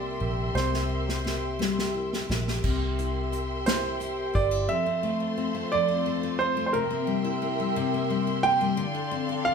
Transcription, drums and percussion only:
0.56 snare soft
0.74 snare soft
1.09 snare medium
1.26 snare medium
1.61 snare medium
1.79 snare medium
2.13 snare medium
2.31 snare medium
2.48 snare medium
2.64 kick medium
2.64 crash medium
2.99 closed hi-hat soft
3.33 closed hi-hat soft
3.66 snare loud
3.66 closed hi-hat medium
4.01 closed hi-hat soft
4.35 kick medium
4.35 closed hi-hat soft

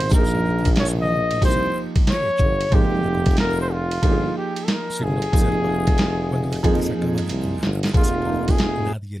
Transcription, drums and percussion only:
0.00 ride medium
0.11 kick loud
0.11 ride medium
0.65 kick medium
0.65 ride medium
0.76 snare loud
0.76 hi-hat pedal medium
0.76 ride medium
1.31 ride medium
1.42 kick medium
1.42 ride medium
1.96 kick loud
1.96 ride medium
2.07 snare loud
2.07 hi-hat pedal soft
2.07 ride medium
2.39 kick medium
2.61 ride medium
2.72 kick loud
2.72 ride medium
3.26 kick loud
3.26 ride medium
3.37 snare loud
3.37 hi-hat pedal medium
3.37 ride medium
3.91 ride medium
4.03 kick medium
4.03 ride medium
4.56 ride medium
4.68 snare loud
4.68 hi-hat pedal soft
4.68 ride medium
5.22 ride medium
5.33 kick loud
5.33 ride medium
5.87 kick medium
5.87 ride medium
5.98 snare loud
5.98 hi-hat pedal medium
5.98 ride medium
6.53 ride medium
6.64 kick medium
6.64 ride medium
7.18 ride medium
7.29 hi-hat pedal soft
7.29 ride medium
7.63 snare loud
7.83 snare loud
7.83 ride medium
7.94 kick loud
7.94 ride medium
8.48 kick medium
8.48 ride medium
8.58 snare loud
8.58 hi-hat pedal medium
8.58 ride medium

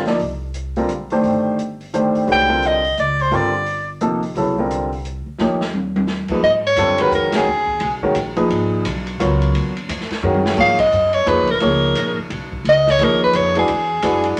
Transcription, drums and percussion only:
0.06 snare soft
0.06 open hi-hat soft
0.19 open hi-hat soft
0.54 closed hi-hat soft
0.76 open hi-hat soft
0.89 closed hi-hat soft
1.10 open hi-hat soft
1.24 open hi-hat soft
1.59 closed hi-hat soft
1.81 open hi-hat soft
1.94 closed hi-hat soft
2.15 open hi-hat soft
2.27 open hi-hat soft
2.62 closed hi-hat soft
2.84 open hi-hat soft
2.98 closed hi-hat soft
3.19 open hi-hat soft
3.32 open hi-hat soft
3.66 open hi-hat soft
4.01 closed hi-hat soft
4.23 open hi-hat soft
4.36 open hi-hat soft
4.71 closed hi-hat soft
4.93 open hi-hat soft
5.05 closed hi-hat soft
5.38 snare soft
5.61 snare medium
5.73 high tom medium
5.96 high tom medium
6.07 snare medium
6.28 kick medium
6.28 crash medium
6.76 hi-hat pedal medium
6.76 ride medium
6.98 ride medium
7.12 hi-hat pedal medium
7.32 snare medium
7.32 ride medium
7.67 kick medium
7.80 ride medium
8.02 kick soft
8.15 hi-hat pedal medium
8.15 ride medium
8.37 ride soft
8.50 ride medium
8.85 hi-hat pedal medium
8.85 ride medium
9.07 ride soft
9.20 hi-hat pedal medium
9.20 ride medium
9.42 ride soft
9.55 ride medium
9.77 ride soft
9.89 hi-hat pedal medium
9.89 ride medium
10.01 snare soft
10.10 snare soft
10.10 ride soft
10.34 high tom medium
10.46 snare medium
10.57 kick medium
10.57 crash medium
10.79 kick medium
10.79 ride medium
10.92 hi-hat pedal medium
11.13 ride soft
11.27 hi-hat pedal soft
11.27 ride medium
11.47 ride soft
11.60 ride medium
11.95 hi-hat pedal medium
11.95 ride medium
12.30 ride medium
12.52 kick medium
12.65 ride medium
12.87 snare soft
12.99 hi-hat pedal medium
12.99 ride medium
13.33 hi-hat pedal medium
13.33 ride medium
13.55 ride soft
13.68 ride medium
14.02 hi-hat pedal medium
14.02 ride medium
14.24 ride soft

